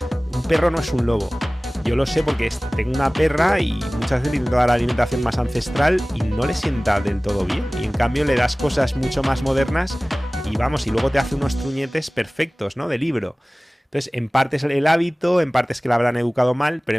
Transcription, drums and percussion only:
0.01 closed hi-hat medium
0.12 kick loud
0.12 closed hi-hat medium
0.12 mid tom medium
0.12 ride medium
0.33 open hi-hat loud
0.33 ride medium
0.44 closed hi-hat medium
0.44 mid tom medium
0.55 kick loud
0.55 clap loud
0.55 closed hi-hat medium
0.55 ride medium
0.77 open hi-hat loud
0.77 mid tom medium
0.77 ride medium
0.88 closed hi-hat medium
0.99 kick loud
0.99 closed hi-hat medium
0.99 ride medium
1.10 mid tom medium
1.20 open hi-hat loud
1.20 ride medium
1.31 closed hi-hat medium
1.42 kick loud
1.42 clap loud
1.42 closed hi-hat medium
1.42 mid tom medium
1.42 ride medium
1.64 open hi-hat loud
1.64 ride medium
1.75 closed hi-hat medium
1.75 mid tom medium
1.85 kick loud
1.85 closed hi-hat medium
1.85 ride medium
2.07 open hi-hat loud
2.07 mid tom medium
2.07 ride medium
2.18 closed hi-hat medium
2.29 kick loud
2.29 clap loud
2.29 closed hi-hat medium
2.29 ride medium
2.40 mid tom medium
2.51 open hi-hat loud
2.51 ride medium
2.62 closed hi-hat medium
2.72 kick loud
2.72 closed hi-hat medium
2.72 mid tom medium
2.72 ride medium
2.94 open hi-hat loud
2.94 ride medium
3.05 closed hi-hat medium
3.05 mid tom medium
3.16 kick loud
3.16 clap loud
3.16 closed hi-hat medium
3.16 ride medium
3.38 open hi-hat loud
3.38 mid tom medium
3.38 ride medium
3.49 closed hi-hat medium
3.59 kick loud
3.59 closed hi-hat medium
3.59 ride medium
3.70 mid tom medium
3.81 open hi-hat loud
3.81 ride medium
3.92 closed hi-hat medium
4.03 kick loud
4.03 clap loud
4.03 closed hi-hat medium
4.03 mid tom medium
4.03 ride medium
4.25 open hi-hat loud
4.25 ride medium
4.36 closed hi-hat medium
4.36 mid tom medium
4.46 kick loud
4.46 closed hi-hat medium
4.46 mid tom medium
4.46 ride medium
4.68 open hi-hat loud
4.68 ride medium
4.79 closed hi-hat medium
4.79 mid tom medium
4.90 kick loud
4.90 clap loud
4.90 closed hi-hat medium
4.90 ride medium
5.12 open hi-hat loud
5.12 mid tom medium
5.12 ride medium
5.22 closed hi-hat medium
5.33 kick loud
5.33 closed hi-hat medium
5.33 ride medium
5.44 mid tom medium
5.55 open hi-hat loud
5.55 ride medium
5.66 closed hi-hat medium
5.77 kick loud
5.77 clap loud
5.77 closed hi-hat medium
5.77 mid tom medium
5.77 ride medium
5.99 open hi-hat loud
5.99 ride medium
6.09 closed hi-hat medium
6.09 mid tom medium
6.20 kick loud
6.20 closed hi-hat medium
6.20 ride medium
6.42 open hi-hat loud
6.42 mid tom medium
6.42 ride medium
6.53 closed hi-hat medium
6.64 kick loud
6.64 clap loud
6.64 closed hi-hat medium
6.64 ride medium
6.75 mid tom medium
6.85 open hi-hat loud
6.85 ride medium
6.96 closed hi-hat medium
7.07 kick loud
7.07 closed hi-hat medium
7.07 mid tom medium
7.07 ride medium
7.29 open hi-hat loud
7.29 ride medium
7.40 closed hi-hat medium
7.40 mid tom medium
7.51 kick loud
7.51 clap loud
7.51 closed hi-hat medium
7.51 ride medium
7.72 open hi-hat loud
7.72 mid tom medium
7.72 ride medium
7.83 closed hi-hat medium
7.94 kick loud
7.94 closed hi-hat medium
7.94 ride medium
8.05 mid tom medium
8.16 open hi-hat loud
8.16 ride medium
8.27 closed hi-hat medium
8.38 kick loud
8.38 clap loud
8.38 closed hi-hat medium
8.38 mid tom medium
8.38 ride medium
8.59 open hi-hat loud
8.59 ride medium
8.70 closed hi-hat medium
8.70 mid tom medium
8.81 kick loud
8.81 closed hi-hat medium
8.81 ride medium
9.03 open hi-hat loud
9.03 mid tom medium
9.03 ride medium
9.14 closed hi-hat medium
9.25 kick loud
9.25 clap loud
9.25 closed hi-hat medium
9.25 ride medium
9.36 mid tom medium
9.46 open hi-hat loud
9.46 ride medium
9.57 closed hi-hat medium
9.68 kick loud
9.68 closed hi-hat medium
9.68 mid tom medium
9.68 ride medium
9.90 open hi-hat loud
9.90 ride medium
10.01 closed hi-hat medium
10.01 mid tom medium
10.12 kick loud
10.12 clap loud
10.12 closed hi-hat medium
10.12 ride medium
10.33 open hi-hat loud
10.33 mid tom medium
10.33 ride medium
10.44 closed hi-hat medium
10.55 kick loud
10.55 closed hi-hat medium
10.55 ride medium
10.66 mid tom medium
10.77 open hi-hat loud
10.77 ride medium
10.88 closed hi-hat medium
10.98 kick loud
10.98 clap loud
10.98 closed hi-hat medium
10.98 mid tom medium
10.98 ride medium
11.20 open hi-hat loud
11.20 ride medium
11.31 closed hi-hat medium
11.31 mid tom medium
11.42 kick loud
11.42 crash medium

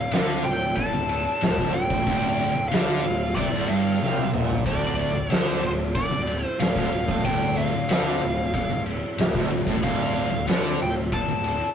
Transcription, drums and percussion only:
0.11 snare loud
0.11 ride loud
0.44 ride medium
0.76 kick loud
0.76 ride medium
1.09 ride medium
1.41 snare loud
1.41 ride loud
1.58 kick loud
1.74 ride medium
1.90 kick loud
2.07 kick loud
2.07 ride medium
2.39 ride medium
2.71 snare loud
2.71 ride loud
3.04 ride medium
3.37 kick medium
3.37 ride medium
3.69 ride medium
4.04 snare medium
4.18 high tom medium
4.34 mid tom medium
4.50 floor tom medium
4.66 kick loud
4.66 ride medium
4.99 ride medium
5.30 snare loud
5.30 ride loud
5.63 ride medium
5.95 kick loud
5.95 ride medium
6.27 ride medium
6.60 snare loud
6.60 ride loud
6.76 kick loud
6.92 ride medium
7.08 kick loud
7.08 snare soft
7.25 kick medium
7.25 ride medium
7.57 ride medium
7.89 snare loud
7.89 ride loud
8.21 ride medium
8.54 kick medium
8.54 ride medium
8.86 ride medium
9.18 snare loud
9.18 ride medium
9.35 kick loud
9.50 ride medium
9.67 kick loud
9.67 snare soft
9.83 kick loud
9.83 ride medium
10.15 ride medium
10.47 snare loud
10.47 ride medium
10.80 ride medium
11.12 kick loud
11.12 ride medium
11.44 ride medium

